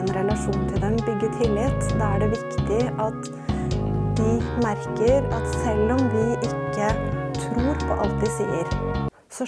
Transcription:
Already playing: D#3 B3 C#4 F#4 D#5 F#5
0.07 F#4 B4 C#6, muted slap bass stroke, closed hi-hat, high conga
0.30 C#2, high conga
0.52 D#3 B3 C#4 F#4, closed hi-hat
0.76 G#1, high conga
0.98 G#4, closed hi-hat, high conga
1.21 D#3 B3 C#4 F#4, high conga
1.43 C#2 C#5, closed hi-hat
1.67 G#1, high conga
1.89 D#3 B3 C#4 F#4 D#6, closed hi-hat, high conga
2.12 high conga
2.35 closed hi-hat
2.58 C#2, high conga
2.79 D#3 B3 C#4 G#4, closed hi-hat, high conga
3.03 high conga
3.25 closed hi-hat
3.48 C#2 D#3 G#3 B3 F#4, high conga
3.71 G#1 G#4 D#5 F#5 G#5, closed hi-hat, high conga
3.94 high conga
4.16 D#3 G#3 B3 F#4, closed hi-hat
4.38 D#2 A#4, high conga
4.62 closed hi-hat, high conga
4.85 D#3 G#3 B3 F#4, high conga
5.07 G#1 B4, closed hi-hat
5.30 D#2, high conga
5.52 D#3 G#3 B3 F#4, closed hi-hat, high conga
5.76 high conga
5.98 G#2, closed hi-hat
6.22 high conga
6.43 D#3 A#3 C#4 G#4 C#5, closed hi-hat, high conga
6.67 high conga
6.89 F#1 A#4 D#5 C#6, closed hi-hat
7.12 D#3 A#3 C#4 F#4, high conga
7.34 A#4, muted slap bass stroke, closed hi-hat, high conga
7.58 D#2, high conga
7.80 D#3 A#3 C#4 F#4, closed hi-hat
8.03 C#2, high conga
8.26 closed hi-hat, high conga
8.48 D#3 A#3 C#4 F#4, high conga
8.71 F#1, closed hi-hat
8.94 C#2, high conga

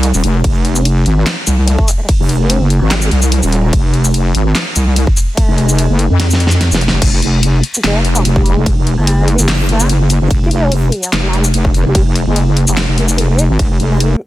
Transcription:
Already playing: C2
0.03 closed hi-hat, ride
0.14 D#1, shaker
0.24 F1, closed hi-hat
0.44 F1, kick, closed hi-hat, ride
0.65 closed hi-hat
0.76 shaker
0.85 closed hi-hat, ride
1.06 G#1, closed hi-hat
1.26 snare, clap, closed hi-hat, ride
1.47 C2, closed hi-hat, shaker
1.68 closed hi-hat, ride
1.78 kick
1.88 closed hi-hat, shaker
2.09 kick, closed hi-hat, ride
2.20 F1
2.29 closed hi-hat
2.50 closed hi-hat, ride
2.61 F#1
2.70 closed hi-hat
2.81 G#1
2.91 snare, clap, closed hi-hat, ride
3.02 shaker
3.11 C2, closed hi-hat
3.22 shaker
3.32 closed hi-hat, ride
3.43 D#1, shaker
3.52 closed hi-hat
3.73 F1, kick, closed hi-hat, ride
3.94 closed hi-hat
4.04 shaker
4.14 closed hi-hat, ride
4.35 G#1, closed hi-hat
4.55 snare, clap, closed hi-hat, ride
4.76 C2, closed hi-hat, shaker
4.96 closed hi-hat, ride
5.07 kick
5.17 closed hi-hat, shaker
5.37 kick, closed hi-hat, ride
5.48 F1
5.58 closed hi-hat
5.69 shaker
5.79 closed hi-hat, ride
5.89 F#1
5.99 closed hi-hat
6.10 F2
6.20 snare, closed hi-hat, ride
6.31 snare, shaker
6.40 closed hi-hat
6.47 snare
6.51 shaker
6.61 snare, closed hi-hat, ride
6.72 F1, snare, shaker
6.81 closed hi-hat
6.88 snare
6.92 F1
7.02 F1, kick, closed hi-hat, crash, ride
7.22 F1, closed hi-hat
7.43 closed hi-hat, ride
7.63 closed hi-hat
7.74 shaker
7.84 F1, snare, clap, closed hi-hat, ride
8.05 closed hi-hat
8.15 shaker
8.25 F1, closed hi-hat, ride
8.36 kick
8.46 closed hi-hat
8.57 F1
8.66 kick, closed hi-hat, ride
8.87 closed hi-hat
8.98 F#1
9.07 closed hi-hat, ride
9.28 closed hi-hat
9.39 F#1, shaker
9.48 snare, clap, closed hi-hat, ride
9.69 closed hi-hat
9.80 shaker
9.89 closed hi-hat, ride
10.10 closed hi-hat, shaker
10.21 F#1
10.31 F1, kick, closed hi-hat, ride
10.51 F1, closed hi-hat
10.72 closed hi-hat, ride
10.92 closed hi-hat
11.03 shaker
11.13 F1, snare, clap, closed hi-hat, ride
11.33 closed hi-hat
11.44 shaker
11.54 F1, closed hi-hat, ride
11.65 kick
11.74 closed hi-hat
11.85 F1
11.95 kick, closed hi-hat, ride
12.15 closed hi-hat
12.26 F#1
12.36 closed hi-hat, ride
12.57 closed hi-hat
12.68 F1, shaker
12.77 snare, clap, closed hi-hat, ride
12.88 F1
12.98 closed hi-hat
13.09 shaker
13.18 closed hi-hat, ride
13.39 closed hi-hat, shaker
13.50 G#1
13.59 F1, kick, closed hi-hat, ride
13.80 F1, closed hi-hat
14.00 closed hi-hat, ride

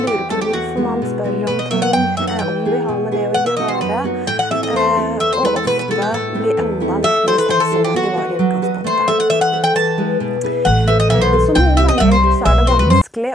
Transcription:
Already playing: A3 C4 E4
0.07 E2 G4
0.30 A3 C4 E4 A4
0.41 G4
0.53 E2 F#4
0.77 G#3 B3 E4
1.02 B2
1.24 G#3 B3 E4
1.47 B2 B4
1.59 D#5
1.71 F#3 B3 D#4 E5
1.82 F#5
1.93 F#2 G5
2.17 F#3 B3 D#4 E5
2.27 F#5
2.39 E3 G5
2.65 B3 E4 G#4
2.88 B2
3.11 B3 E4 G#4
3.34 B2 F#5
3.46 E5
3.57 B3 D#4 F#4 D#5
3.68 C5
3.81 F#2 B4
4.04 B3 D#4 F#4
4.27 A2 G5
4.39 F#5
4.50 C4 E4 A4 E5
4.63 D#5
4.73 E2 C5
4.96 C4 E4 A4
5.20 E2 E5
5.33 C5
5.43 G#3 B3 E4 B4
5.56 A4
5.65 B2 B4
5.79 B4
5.88 G#3 B3 E4 A4
6.02 G4
6.12 A2 A4
6.34 A3 C4 E4
6.57 E2
6.80 A3 C4 E4
7.03 A3 E5
7.26 E4 A4 C5
7.38 B4
7.49 E3 C5
7.60 A4
7.72 E4 A4 C5
7.84 G4
7.94 B3 F#4
8.16 F#4 B4 D#5
8.39 F#3
8.62 F#4 B4 D#5
8.84 A3 C5
9.08 A4 C5 E5
9.20 F#5
9.30 E3 E5
9.41 F#5
9.52 A4 C5 E5
9.64 G5
9.75 E3 A5
9.98 G#3 E4 B4
10.20 B2
10.43 E4 G#4 B4
10.65 A1 A3 F#5
10.88 A4 B4 C5 E5
11.00 D#5
11.10 B1 E3 E5
11.21 C5
11.33 A4 B4 C5
11.55 C2 C4 G5
11.77 G4 C5 E5
11.88 D#5
11.98 C2 G3 E5 F#5
12.11 C5
12.23 G4 C5 E5
12.45 B1 B3 E5
12.67 F#4 B4 C5 D#5
12.79 B4
12.90 F#2 F#3 C5

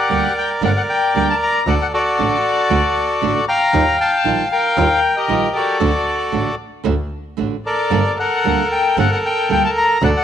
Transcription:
Already playing: G4 A#4 D5 F#5
0.09 D2 D3 G3 A#3 D4 G4
0.38 G5
0.62 G1 D3 G3 A#3 D4 G4 A#4 D5 F#5
0.76 F#5
0.89 G5
1.15 D2 D3 G3 A#3 D4 G4 G5
1.29 A5
1.42 A#5
1.66 D2 D3 A3 D4 F#4 A4 D5 F#5
1.81 F#5
1.93 F#4 A4 D5
2.18 A1 D3 A3 D4 F#4
2.70 D2 D3 A3 D4 F#4
3.22 A1 D3 A3 D4 F#4
3.48 F5 G5 A#5
3.73 D#2 D#3 G3 D#4 F4
4.01 F5 A5
4.24 A#1 D#3 G3 D#4 F4
4.52 A#4 G5
4.77 D#2 D#3 G3 D#4 F4
5.16 G4 A#4 D#5
5.28 A#1 D#3 G3 D#4 F4
5.55 F#4 A4 D5
5.80 D2 D3 A3 D4 F#4
6.32 A1 D3 A3 D4 F#4
6.84 D2 D3 A3 D4 F#4
7.37 A1 D3 A3 D4 F#4
7.66 A4 A#4 D5
7.90 G1 D3 G3 A#3 D4 A4
8.19 A4 A#4 F#5
8.45 D2 D3 G3 A#3 D4 A4
8.72 G5
8.97 G1 D3 G3 A#3 D4 A4 A#4 F#5
9.12 F#5
9.25 G5
9.49 D2 D3 G3 A#3 D4 A4 G5
9.65 A5
9.77 A#5
10.01 D2 D3 A3 D4 F#4 A4 D5 F#5
10.17 F#5

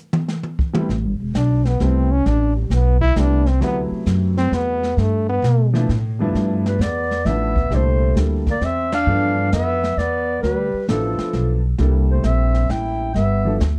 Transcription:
0.13 mid tom
0.28 snare
0.43 mid tom
0.59 kick
0.73 G3 A3 B3 C4 E4, mid tom
0.89 A1, brush sweep, snare
1.05 G1
1.20 E1
1.34 B1 D4, snare, hi-hat pedal
1.65 B3, snare
1.80 C2 G3 A3 B3 C4 E4, snare
2.12 C#4
2.26 A1 D4, brush sweep, snare
2.57 G3
2.70 B1 B3, snare, hi-hat pedal
3.01 E4, kick
3.16 C2 G3 A3 B3 C4 D4 E4, snare, hi-hat pedal
3.46 C4, snare
3.61 D2 C3 F#3 A3 B3 E4, brush sweep, snare
3.91 muted upright bass stroke
4.06 F#2, snare, hi-hat pedal
4.37 C4, snare
4.51 E2 B3, snare
4.83 snare
4.97 G2 A3, brush sweep, snare
5.30 B3
5.42 B2, snare, hi-hat pedal
5.73 F3 A3 B3 D4 E4, snare
5.89 A2, snare
6.19 G2 F3 A3 B3 D4 E4
6.34 G2, brush sweep, snare
6.65 G3 B4, snare
6.79 E2 B3 D5, snare, hi-hat pedal
7.11 snare
7.25 A1 F3 A3 B3 D4 E4 E5, snare
7.56 kick
7.70 C2 A#2 G3 A3 D4 E4 A4, brush sweep, snare
7.75 C5
8.15 D2 G3 A#3 D4 E4 A4, snare, hi-hat pedal
8.47 A#3, kick, snare
8.51 D5
8.61 E2 C4, snare
8.65 E5
8.92 D4 F5, snare, ride
9.07 G2 E3 F3 B3 D4 A4, brush sweep
9.52 F2 B3 E5, snare, hi-hat pedal
9.84 snare
9.97 E2 B3 D5, snare
10.42 D2 G3 B4, brush sweep, snare
10.73 muted upright bass stroke
10.88 A1 F3 B3 D4 E4 A4, snare, hi-hat pedal
11.19 muted upright bass stroke, snare
11.33 B1, snare
11.78 C2 G3 A#3 D4 E4 A4, brush sweep, snare
12.11 A3 C5
12.23 A#1 C4 E5, snare, hi-hat pedal
12.54 snare
12.69 A1 E4 G5, snare
13.14 G1 B3 E5, brush sweep, snare
13.45 F3 B3 D4 E4 A4
13.60 D2, snare, hi-hat pedal

